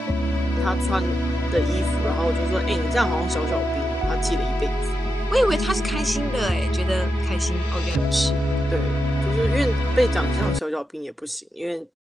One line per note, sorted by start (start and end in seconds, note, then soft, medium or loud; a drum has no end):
0.00 0.11 D4 medium
0.00 7.92 E4 medium
0.00 0.11 D5 medium
0.08 1.53 C#2 loud
0.08 3.98 B2 medium
0.08 3.98 G#3 medium
0.08 3.98 B3 medium
0.08 0.58 B3 medium
0.08 0.55 C#4 medium
0.08 2.05 E4 medium
0.08 0.54 C#5 medium
0.57 1.53 B3 medium
0.57 1.59 B4 medium
1.55 3.99 C#2 loud
1.55 2.03 D4 medium
1.55 2.07 D5 medium
2.04 3.01 E4 medium
2.04 3.06 E5 loud
3.03 3.50 F#4 medium
3.03 3.54 F#5 loud
3.52 3.99 E4 medium
3.52 4.03 E5 loud
4.01 6.45 F#1 loud
4.01 7.92 A2 medium
4.01 6.94 F#4 medium
4.01 7.92 G#4 medium
4.01 6.93 F#5 loud
5.50 6.15 G#3 medium
5.50 6.16 A3 medium
5.50 6.16 E4 medium
5.99 reverse cymbal medium
6.49 7.92 C#2 loud
7.94 9.40 C#2 loud
7.94 9.74 C#3 medium
7.94 10.59 C#3 medium
7.94 10.59 B3 medium
7.94 9.75 C#4 medium
7.94 10.59 E4 medium
7.94 9.75 G#4 medium
7.94 9.76 B4 medium
7.94 8.03 D#5 medium
8.04 9.79 E5 loud
9.44 10.59 C#2 loud
10.17 10.41 C#4 medium
10.17 10.41 F#4 medium
10.41 10.59 C#3 medium
10.41 10.59 C#4 medium
10.41 10.59 G#4 medium
10.41 10.59 B4 medium
10.41 10.59 C#5 medium